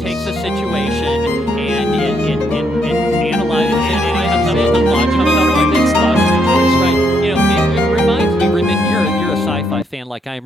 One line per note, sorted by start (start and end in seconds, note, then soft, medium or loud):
0.02 0.85 D#2 soft
0.02 0.10 D#3 soft
0.02 0.37 D#5 medium
0.25 0.58 A#3 soft
0.34 0.46 F3 soft
0.34 0.45 F5 soft
0.45 0.66 G3 medium
0.45 0.78 G4 soft
0.45 0.89 C5 soft
0.45 0.64 G5 medium
0.65 0.98 A#2 soft
0.65 0.87 G3 soft
0.65 0.88 G5 medium
0.85 1.25 D#2 soft
0.85 1.05 G#3 soft
0.85 1.29 A#4 soft
0.85 1.08 G#5 medium
1.06 1.28 A#3 soft
1.06 1.27 A#3 soft
1.06 1.26 A#5 medium
1.26 2.06 D#2 soft
1.26 1.46 C4 medium
1.26 2.52 G#4 medium
1.26 1.35 C6 medium
1.47 1.80 G#3 soft
1.47 1.69 A#3 medium
1.47 1.55 A#5 medium
1.67 1.78 G#3 medium
1.67 2.00 F4 soft
1.67 1.80 G#5 medium
1.78 1.99 G3 medium
1.78 2.00 G5 medium
1.87 2.20 D#3 soft
1.98 2.08 F3 soft
1.98 2.09 F5 medium
2.07 2.48 D#2 soft
2.07 2.18 D#3 medium
2.07 2.18 D#5 medium
2.18 2.40 D#3 medium
2.18 2.26 D#5 medium
2.28 2.49 G#3 soft
2.39 2.50 C3 soft
2.39 2.44 C5 medium
2.49 3.30 D2 soft
2.49 2.81 D3 soft
2.49 3.31 A#4 medium
2.49 2.59 D5 medium
2.71 3.03 A#3 soft
2.79 2.89 D#3 medium
2.79 2.90 D#5 medium
2.90 3.10 F3 medium
2.90 3.24 F4 soft
2.90 3.11 F5 medium
3.11 3.44 D3 soft
3.11 3.19 F3 medium
3.11 3.20 F5 medium
3.31 3.71 D2 soft
3.31 3.39 G3 medium
3.31 3.74 A#4 medium
3.31 3.41 G5 medium
3.51 3.70 G#3 medium
3.51 3.73 A#3 soft
3.51 3.74 G#5 medium
3.71 4.51 D#2 medium
3.71 3.79 A#3 medium
3.71 4.53 G4 medium
3.71 3.94 A#5 medium
3.93 4.01 G#3 medium
3.93 4.25 A#3 soft
3.93 4.13 G#5 medium
4.13 4.17 G3 medium
4.13 4.45 G4 soft
4.13 4.23 G5 medium
4.22 4.44 F3 medium
4.22 4.43 F5 medium
4.34 4.65 A#2 soft
4.43 4.53 D#3 medium
4.43 4.49 D#5 medium
4.53 4.92 D#2 medium
4.53 4.58 D3 medium
4.53 4.95 A#4 medium
4.53 4.64 D5 medium
4.64 4.75 D3 medium
4.64 4.69 D5 medium
4.73 4.93 A#3 medium
4.73 4.84 A#3 medium
4.73 4.78 A#5 medium
4.83 4.93 G3 medium
4.83 4.93 G5 medium
4.93 5.74 D#2 medium
4.93 5.24 C4 medium
4.93 5.74 C5 medium
4.93 5.02 C6 medium
5.13 5.46 G3 soft
5.23 5.53 D#4 medium
5.23 5.54 D#6 medium
5.34 5.66 G4 soft
5.54 5.86 D#3 medium
5.54 5.62 D4 medium
5.54 5.63 D6 loud
5.73 6.14 D#2 medium
5.73 5.93 C4 medium
5.73 6.16 D#5 medium
5.73 5.82 C6 medium
5.95 6.14 G3 medium
5.95 6.14 A#3 medium
5.95 6.03 A#5 loud
6.14 6.93 F2 medium
6.14 6.18 G#3 medium
6.14 6.94 C5 medium
6.14 6.25 G#5 loud
6.25 6.46 G#3 medium
6.25 6.34 G#5 medium
6.35 6.67 C4 medium
6.45 6.55 A#3 medium
6.45 6.57 A#5 medium
6.54 7.14 C4 medium
6.54 6.86 G#4 medium
6.54 7.15 C6 medium
6.73 7.06 C3 soft
6.94 7.34 F2 medium
6.94 7.34 G#4 medium
7.16 7.36 C4 medium
7.35 8.16 D#2 medium
7.35 7.57 G3 medium
7.35 7.76 G4 medium
7.35 7.55 G5 loud
7.55 7.78 D#3 medium
7.55 7.89 C4 soft
7.55 7.65 D#5 medium
7.76 7.99 F3 medium
7.76 8.10 G4 soft
7.76 8.21 A#4 medium
7.76 7.85 F5 medium
7.97 8.19 D#3 soft
7.97 8.17 G3 medium
7.97 8.06 G5 medium
8.18 8.61 F2 medium
8.18 8.26 G#3 medium
8.18 8.64 G#4 medium
8.18 8.27 G#5 medium
8.40 8.48 G3 medium
8.40 8.60 F4 soft
8.40 8.60 C5 soft
8.40 8.48 G5 medium
8.62 9.48 G2 medium
8.62 9.07 G#3 medium
8.62 9.73 C5 medium
8.62 9.08 G#5 medium
8.84 9.19 C4 soft
9.06 9.50 G3 medium
9.06 9.42 D#4 soft
9.06 9.50 G5 medium
9.27 9.50 G3 soft
9.49 9.82 G2 medium
9.72 9.82 D4 soft
9.72 9.82 D5 soft